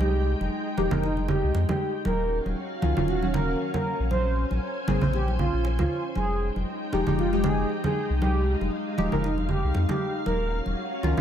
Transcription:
0.00 0.35 C2 medium
0.00 0.74 F3 medium
0.00 0.75 G#3 medium
0.00 2.02 G#3 medium
0.00 0.75 D#4 medium
0.00 2.02 D#4 medium
0.00 0.75 G4 loud
0.00 0.33 G4 loud
0.00 2.02 G5 medium
0.00 high conga medium
0.41 0.49 F1 loud
0.41 high conga medium
0.77 0.88 D#1 medium
0.77 0.89 F3 medium
0.77 0.90 G#3 medium
0.77 0.90 D#4 medium
0.77 0.90 G4 loud
0.77 muted conga medium
0.77 high conga medium
0.91 1.43 F1 medium
0.91 1.07 F3 medium
0.91 1.07 G#3 medium
0.91 1.07 D#4 medium
0.91 1.07 A#4 loud
0.91 low conga loud
1.03 1.20 D#4 medium
1.03 muted conga medium
1.17 high conga medium
1.28 1.53 G4 medium
1.28 low conga loud
1.43 1.51 C2 loud
1.54 1.65 F2 medium
1.54 muted conga medium
1.69 1.93 G4 loud
1.69 muted conga soft
1.69 high conga loud
1.69 low conga medium
2.05 2.40 D#1 loud
2.05 6.12 C#4 medium
2.05 4.09 F#4 medium
2.05 2.38 A#4 loud
2.05 4.09 F5 medium
2.05 high conga loud
2.46 2.54 D#1 loud
2.46 high conga medium
2.82 2.93 C#2 medium
2.82 2.93 D#3 medium
2.82 2.93 F#3 medium
2.82 2.94 C#4 medium
2.82 2.94 F4 loud
2.82 muted conga medium
2.82 high conga medium
2.97 3.55 D#1 medium
2.97 3.18 D#3 loud
2.97 3.18 F#3 medium
2.97 3.18 C#4 medium
2.97 3.18 F4 loud
2.97 low conga medium
3.08 3.25 F#4 medium
3.08 muted conga soft
3.22 4.09 D#3 medium
3.22 4.09 F#3 medium
3.22 4.10 C#4 medium
3.22 4.10 F#4 loud
3.22 high conga medium
3.34 3.58 A#4 loud
3.34 muted conga medium
3.34 low conga medium
3.74 3.98 A#4 medium
3.74 high conga medium
3.74 low conga medium
3.99 4.45 A#1 medium
4.11 4.43 C5 loud
4.11 6.14 C5 medium
4.11 6.14 G#5 medium
4.11 high conga loud
4.51 4.59 A#1 loud
4.51 high conga medium
4.87 4.98 G#1 medium
4.87 5.00 C#3 medium
4.87 5.00 A#3 medium
4.87 5.00 C4 medium
4.87 5.00 G#4 loud
4.87 muted conga medium
4.87 high conga loud
5.01 5.38 A#1 medium
5.01 5.17 C#3 medium
5.01 5.17 A#3 medium
5.01 5.17 C4 medium
5.01 5.17 C5 medium
5.01 low conga medium
5.13 5.30 G4 loud
5.13 muted conga medium
5.28 high conga medium
5.39 5.50 A#1 medium
5.39 5.63 F4 loud
5.39 low conga medium
5.53 5.80 A#1 medium
5.65 muted conga medium
5.79 5.87 D#2 loud
5.79 6.03 F4 medium
5.79 muted conga soft
5.79 high conga medium
5.79 low conga medium
6.16 6.50 F1 loud
6.16 10.22 G#3 medium
6.16 10.22 D#4 medium
6.16 6.49 G#4 loud
6.16 8.19 G5 medium
6.16 high conga medium
6.56 6.64 F1 loud
6.56 high conga medium
6.92 7.03 D#1 medium
6.92 7.04 F3 medium
6.92 7.04 G#3 medium
6.92 7.04 D#4 medium
6.92 7.04 G4 loud
6.92 muted conga medium
6.92 high conga medium
7.07 7.65 F1 medium
7.07 7.28 F3 loud
7.07 7.28 G#3 medium
7.07 7.29 D#4 medium
7.07 7.29 G4 loud
7.07 low conga medium
7.18 7.36 F4 medium
7.18 muted conga soft
7.32 8.95 F3 loud
7.32 8.95 G#3 medium
7.32 8.95 D#4 medium
7.32 8.96 G4 loud
7.32 high conga medium
7.44 7.68 G#4 loud
7.44 muted conga medium
7.44 low conga medium
7.84 8.08 G#4 loud
7.84 high conga medium
7.84 low conga medium
8.10 8.55 C2 medium
8.21 8.54 G4 loud
8.21 11.21 F5 medium
8.21 high conga medium
8.61 8.69 F1 loud
8.61 high conga medium
8.98 9.09 D#1 medium
8.98 9.10 F3 medium
8.98 9.10 G#3 medium
8.98 9.10 D#4 medium
8.98 9.10 G4 loud
8.98 muted conga soft
8.98 high conga medium
9.12 9.63 F1 medium
9.12 9.27 F3 medium
9.12 9.27 G#3 medium
9.12 9.27 D#4 medium
9.12 9.27 A#4 loud
9.12 low conga medium
9.24 9.41 D#4 medium
9.24 muted conga medium
9.38 high conga medium
9.49 9.73 G4 medium
9.49 low conga medium
9.64 9.72 C2 loud
9.75 9.86 F2 medium
9.75 muted conga medium
9.89 10.13 G4 medium
9.89 muted conga soft
9.89 high conga loud
9.89 low conga medium
10.26 10.60 D#1 loud
10.26 11.21 C#4 medium
10.26 11.21 F#4 medium
10.26 10.59 A#4 loud
10.26 high conga medium
10.66 10.74 D#1 loud
10.66 high conga medium
11.03 11.14 C#2 medium
11.03 11.14 D#3 loud
11.03 11.14 F#3 medium
11.03 11.14 C#4 medium
11.03 11.14 F4 loud
11.03 muted conga medium
11.03 high conga medium
11.17 11.21 D#1 medium
11.17 11.21 D#3 medium
11.17 11.21 F#3 medium
11.17 11.21 C#4 medium
11.17 11.21 F4 loud
11.17 low conga medium

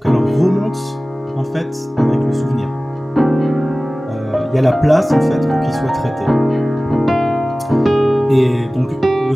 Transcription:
0.05 1.23 C#3 medium
0.05 1.24 A#3 medium
0.05 1.24 D#4 medium
0.05 1.24 F4 medium
1.97 2.89 C#3 medium
1.97 2.90 A#3 medium
1.97 2.90 D#4 medium
1.97 2.91 F4 medium
3.16 4.34 D#3 medium
3.16 4.34 A#3 medium
3.16 4.35 C4 medium
3.16 4.35 C#4 medium
3.16 4.35 F4 medium
3.16 4.36 G4 medium
4.34 4.69 D#5 medium
4.72 4.95 F5 medium
4.97 5.10 D#5 medium
5.10 6.02 D#3 medium
5.10 6.02 A#3 medium
5.10 6.02 C4 medium
5.10 6.03 C#4 medium
5.10 6.03 F4 medium
5.10 6.03 A#4 medium
5.10 5.47 G5 medium
5.50 5.73 G5 medium
5.74 5.87 G#5 medium
5.89 6.25 A#5 medium
6.26 6.73 C#3 medium
6.26 6.73 A#3 medium
6.26 6.74 D#4 medium
6.26 6.74 F4 medium
6.90 7.45 C#3 medium
6.90 7.45 A#3 medium
6.90 7.46 D#4 medium
6.90 7.46 F4 medium
7.08 7.85 F4 medium
7.69 8.87 C#3 medium
7.69 8.88 A#3 medium
7.69 8.88 D#4 medium
7.69 8.88 F4 medium
7.86 8.58 G#4 loud
9.03 9.33 G4 medium

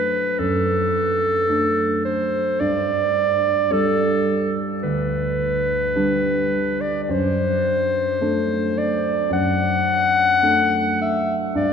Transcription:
0.00 0.39 F#2 soft
0.00 0.35 A3 soft
0.00 0.36 D4 soft
0.00 0.41 B4 medium
0.39 1.46 F#2 soft
0.39 2.04 A4 medium
1.50 2.56 A3 soft
1.50 2.56 D4 soft
2.05 2.62 C5 medium
2.60 3.68 G2 soft
2.60 3.74 D5 medium
3.71 4.79 G3 soft
3.71 4.80 D4 soft
3.71 4.57 A4 medium
4.83 5.93 D2 soft
4.83 6.82 B4 medium
5.96 7.05 G3 soft
5.96 7.06 D4 soft
6.81 7.03 D5 medium
7.04 7.13 D5 medium
7.09 8.19 F#2 soft
7.09 8.80 C5 medium
8.21 9.27 A3 soft
8.21 9.27 D4 soft
8.78 9.32 D5 medium
9.30 10.40 F#2 soft
9.30 10.98 F#5 medium
10.43 11.51 A3 soft
10.43 11.51 D4 soft
11.01 11.36 E5 medium
11.55 11.72 G2 soft
11.55 11.72 D5 medium

